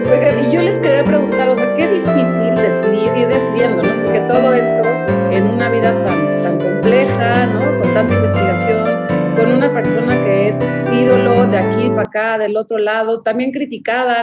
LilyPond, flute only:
\new Staff \with { instrumentName = "Flute" } { \time 4/4 \key c \major \tempo 4 = 120 d''4 c''8 bes'4 c''8 d''4 | e''4 c''8 a'4. c''8 d''8~ | d''8 e''4 c''4 a'8 bis'4 | d''4 b'8 g'4 b'8 c''8 c''8 |
d''8 f''4 d''4 c''8 b'4 | d''4 b'8 g'4. a'4 | }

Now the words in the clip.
Oigan, y yo les quería preguntar, o sea, qué difícil decidir, ir decidiendo, ¿no? Porque todo esto en una vida tan, tan compleja, ¿no? Con tanta investigación, con una persona que es ídolo de aquí para acá, del otro lado, también criticada,